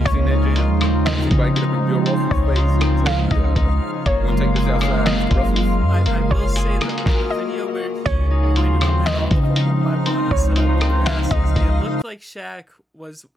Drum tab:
HH |x-----x--x--x--x--x-----|x-----x--x--x--x--x-----|x-----x--x--x--x--x-----|x-----x--xxx------------|
SD |---------r--o-----------|---------r--o-----------|---------r--o-----------|---------r--o-----------|
BD |o--------------o--------|---o-----------o--o-----|o--------------o--------|---o--------o-----------|

HH |x-----x--x--x--x--x-----|x-----x--x--x--x--x-----|
SD |---------r--o-----------|---------r--o-----------|
BD |o--------------o--------|---o-----------o--o-----|